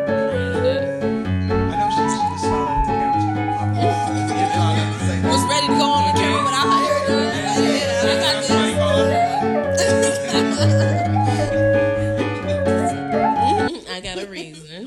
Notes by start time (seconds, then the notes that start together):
Already playing: C#3
0.06 A3 C#4 F#4 A4 C#5
0.31 F#2 B4
0.53 A3 C#4 F#4 A4
0.57 C#5
0.78 C#3
1.01 A3 C#4 F#4 A4
1.25 F#2
1.48 A3 C#4 F#4 A4
1.72 C#3 G#5
1.88 A5
1.96 A3 C#4 F#4 A4
2.04 B5
2.18 F#2 G#5
2.28 B5
2.36 A5
2.42 A3 C#4 F#4 A4
2.50 B5
2.66 C#3 A5
2.87 A3 C#4 F#4 A4 G#5
3.13 G#2
3.28 F#5
3.35 B3 D4 G#4 B4
3.48 G#5
3.59 G#2 F#5
3.76 F5
3.81 B3 D4 G#4 B4
3.89 G#5
4.06 G#2 F#5
4.28 B3 D4 G#4 B4 G#5
4.53 G#2
4.74 B3 D4 G#4 B4
4.99 F#2
5.23 A3 C#4 F#4 A4 B5
5.45 C#3
5.67 A3 C#4 F#4 A4 A5
5.93 F#2
6.13 A3 C#4 F#4 A4 B5
6.34 D6
6.40 C#3 C#6
6.62 A3 C#4 F#4 A4
6.86 F#2 D5
7.01 C#5
7.07 A3 C#4 F#4 A4
7.21 F5
7.32 C#3 F#5
7.46 G#5
7.55 A3 C#4 F#4 A4 F#5
7.66 D5
7.79 F#2 C#5
8.01 A3 C#4 F#4 A4
8.24 C#3
8.48 A3 C#4 F#4 A4
8.72 F#2 D5
8.90 C#5
8.95 A3 C#4 F#4 A4
9.11 F5
9.19 C#3 F#5
9.34 G#5
9.40 A3 C#4 F#4 A4 F#5
9.55 D5
9.63 F#2 C#5
9.86 A3 C#4 F#4 A4
10.11 C#3
10.33 A3 C#4 F#4 A4
10.56 G#2 D5
10.69 C#5
10.80 B3 D4 G#4 B4
10.92 F5
11.03 G#2 F#5
11.16 G#5
11.25 B3 D4 G#4 B4 F#5
11.39 D5
11.46 C#5
11.51 G#2
11.73 B3 D4 G#4 B4
11.95 G#2
12.18 B3 D4 G#4 B4
12.42 F#2 D5
12.58 C#5
12.65 A3 C#4 F#4 A4
12.80 F5
12.88 C#3 F#5
13.10 A3 C#4 F#4 A4 F5
13.14 D5 F5
13.24 A5
13.34 F#2 G#5
13.56 A3 C#4 F#4 A4 F#5